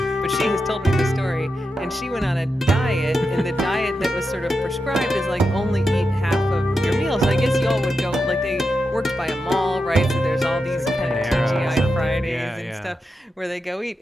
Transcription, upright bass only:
0, 0, Header, 1, 2, 480
1, 0, Start_track
1, 0, Tempo, 909091
1, 1413, Time_signature, 10, 3, 24, 8
1, 7346, End_track
2, 0, Start_track
2, 0, Title_t, "Upright bass"
2, 0, Program_c, 0, 32
2, 452, Note_on_c, 0, 48, 88
2, 1081, Note_off_c, 0, 48, 0
2, 1169, Note_on_c, 0, 48, 91
2, 1380, Note_off_c, 0, 48, 0
2, 1410, Note_on_c, 0, 48, 78
2, 2249, Note_off_c, 0, 48, 0
2, 2849, Note_on_c, 0, 43, 87
2, 3689, Note_off_c, 0, 43, 0
2, 3816, Note_on_c, 0, 48, 76
2, 4653, Note_off_c, 0, 48, 0
2, 5253, Note_on_c, 0, 48, 77
2, 5882, Note_off_c, 0, 48, 0
2, 5976, Note_on_c, 0, 48, 90
2, 6185, Note_off_c, 0, 48, 0
2, 6217, Note_on_c, 0, 36, 70
2, 6439, Note_off_c, 0, 36, 0
2, 7346, End_track
0, 0, End_of_file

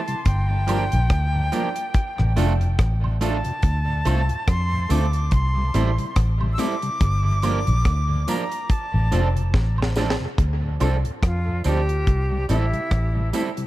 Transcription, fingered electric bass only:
0, 0, Header, 1, 2, 480
1, 0, Start_track
1, 0, Tempo, 843645
1, 148, Time_signature, 4, 2, 24, 8
1, 7773, End_track
2, 0, Start_track
2, 0, Title_t, "Fingered electric bass"
2, 0, Program_c, 0, 33
2, 148, Note_on_c, 0, 31, 116
2, 502, Note_off_c, 0, 31, 0
2, 530, Note_on_c, 0, 34, 90
2, 624, Note_off_c, 0, 34, 0
2, 627, Note_on_c, 0, 38, 104
2, 851, Note_off_c, 0, 38, 0
2, 1248, Note_on_c, 0, 33, 93
2, 1343, Note_off_c, 0, 33, 0
2, 1352, Note_on_c, 0, 29, 88
2, 1574, Note_off_c, 0, 29, 0
2, 1588, Note_on_c, 0, 33, 101
2, 1942, Note_off_c, 0, 33, 0
2, 2067, Note_on_c, 0, 38, 107
2, 2291, Note_off_c, 0, 38, 0
2, 2311, Note_on_c, 0, 36, 90
2, 2437, Note_off_c, 0, 36, 0
2, 2548, Note_on_c, 0, 41, 100
2, 2772, Note_off_c, 0, 41, 0
2, 2791, Note_on_c, 0, 38, 92
2, 3013, Note_off_c, 0, 38, 0
2, 3030, Note_on_c, 0, 36, 94
2, 3252, Note_off_c, 0, 36, 0
2, 3269, Note_on_c, 0, 33, 88
2, 3396, Note_off_c, 0, 33, 0
2, 3508, Note_on_c, 0, 33, 105
2, 3731, Note_off_c, 0, 33, 0
2, 3990, Note_on_c, 0, 31, 106
2, 4343, Note_off_c, 0, 31, 0
2, 4369, Note_on_c, 0, 34, 87
2, 4463, Note_off_c, 0, 34, 0
2, 4470, Note_on_c, 0, 38, 101
2, 4692, Note_off_c, 0, 38, 0
2, 5087, Note_on_c, 0, 33, 86
2, 5182, Note_off_c, 0, 33, 0
2, 5193, Note_on_c, 0, 29, 77
2, 5414, Note_off_c, 0, 29, 0
2, 5429, Note_on_c, 0, 33, 94
2, 5782, Note_off_c, 0, 33, 0
2, 5909, Note_on_c, 0, 38, 90
2, 6132, Note_off_c, 0, 38, 0
2, 6151, Note_on_c, 0, 36, 81
2, 6277, Note_off_c, 0, 36, 0
2, 6389, Note_on_c, 0, 41, 103
2, 6612, Note_off_c, 0, 41, 0
2, 6632, Note_on_c, 0, 38, 81
2, 6853, Note_off_c, 0, 38, 0
2, 6870, Note_on_c, 0, 36, 85
2, 7092, Note_off_c, 0, 36, 0
2, 7109, Note_on_c, 0, 33, 84
2, 7236, Note_off_c, 0, 33, 0
2, 7349, Note_on_c, 0, 33, 96
2, 7572, Note_off_c, 0, 33, 0
2, 7773, End_track
0, 0, End_of_file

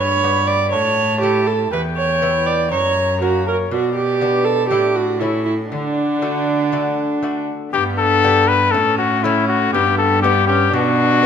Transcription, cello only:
0, 0, Header, 1, 2, 480
1, 0, Start_track
1, 0, Tempo, 500417
1, 1652, Time_signature, 4, 2, 24, 8
1, 10800, End_track
2, 0, Start_track
2, 0, Title_t, "Cello"
2, 0, Program_c, 0, 42
2, 0, Note_on_c, 0, 43, 65
2, 708, Note_on_c, 0, 45, 68
2, 723, Note_off_c, 0, 43, 0
2, 1655, Note_off_c, 0, 45, 0
2, 1660, Note_on_c, 0, 40, 69
2, 2611, Note_on_c, 0, 42, 71
2, 2625, Note_off_c, 0, 40, 0
2, 3559, Note_off_c, 0, 42, 0
2, 3564, Note_on_c, 0, 47, 65
2, 4520, Note_on_c, 0, 45, 64
2, 4535, Note_off_c, 0, 47, 0
2, 5491, Note_on_c, 0, 50, 59
2, 5506, Note_off_c, 0, 45, 0
2, 7230, Note_off_c, 0, 50, 0
2, 7427, Note_on_c, 0, 43, 78
2, 8383, Note_on_c, 0, 45, 83
2, 8398, Note_off_c, 0, 43, 0
2, 9341, Note_off_c, 0, 45, 0
2, 9347, Note_on_c, 0, 43, 86
2, 10283, Note_off_c, 0, 43, 0
2, 10299, Note_on_c, 0, 47, 89
2, 10800, Note_off_c, 0, 47, 0
2, 10800, End_track
0, 0, End_of_file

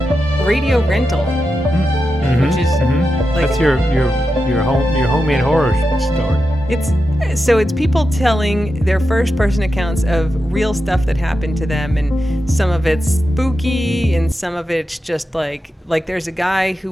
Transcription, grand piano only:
0, 0, Header, 1, 2, 480
1, 0, Start_track
1, 0, Tempo, 387097
1, 129, Time_signature, 4, 2, 24, 8
1, 17756, End_track
2, 0, Start_track
2, 0, Title_t, "Grand piano"
2, 0, Program_c, 0, 0
2, 132, Note_on_c, 0, 74, 108
2, 475, Note_off_c, 0, 74, 0
2, 492, Note_on_c, 0, 69, 73
2, 825, Note_off_c, 0, 69, 0
2, 847, Note_on_c, 0, 71, 76
2, 1067, Note_off_c, 0, 71, 0
2, 1092, Note_on_c, 0, 72, 83
2, 1436, Note_off_c, 0, 72, 0
2, 1456, Note_on_c, 0, 74, 79
2, 1559, Note_off_c, 0, 74, 0
2, 1577, Note_on_c, 0, 72, 84
2, 2024, Note_off_c, 0, 72, 0
2, 2045, Note_on_c, 0, 74, 106
2, 2392, Note_off_c, 0, 74, 0
2, 2404, Note_on_c, 0, 69, 81
2, 2741, Note_off_c, 0, 69, 0
2, 2768, Note_on_c, 0, 71, 81
2, 2987, Note_off_c, 0, 71, 0
2, 3007, Note_on_c, 0, 72, 87
2, 3353, Note_off_c, 0, 72, 0
2, 3380, Note_on_c, 0, 74, 69
2, 3481, Note_off_c, 0, 74, 0
2, 3486, Note_on_c, 0, 72, 90
2, 3938, Note_off_c, 0, 72, 0
2, 3972, Note_on_c, 0, 72, 114
2, 4316, Note_off_c, 0, 72, 0
2, 4334, Note_on_c, 0, 69, 85
2, 4666, Note_off_c, 0, 69, 0
2, 4691, Note_on_c, 0, 71, 80
2, 4908, Note_off_c, 0, 71, 0
2, 4921, Note_on_c, 0, 72, 88
2, 5270, Note_off_c, 0, 72, 0
2, 5303, Note_on_c, 0, 74, 74
2, 5403, Note_off_c, 0, 74, 0
2, 5405, Note_on_c, 0, 72, 89
2, 5858, Note_off_c, 0, 72, 0
2, 5882, Note_on_c, 0, 72, 112
2, 6230, Note_off_c, 0, 72, 0
2, 6255, Note_on_c, 0, 69, 71
2, 6587, Note_off_c, 0, 69, 0
2, 6608, Note_on_c, 0, 71, 82
2, 6827, Note_off_c, 0, 71, 0
2, 6845, Note_on_c, 0, 72, 82
2, 7192, Note_off_c, 0, 72, 0
2, 7221, Note_on_c, 0, 74, 72
2, 7321, Note_off_c, 0, 74, 0
2, 7336, Note_on_c, 0, 72, 90
2, 7784, Note_off_c, 0, 72, 0
2, 17756, End_track
0, 0, End_of_file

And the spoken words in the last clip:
radio rental, Mm-hmm. which is hmm like that's your your your home your homemade horror story. It's so it's people telling their first person accounts of real stuff that happened to them and some of it's spooky and some of it's just like like there's a guy who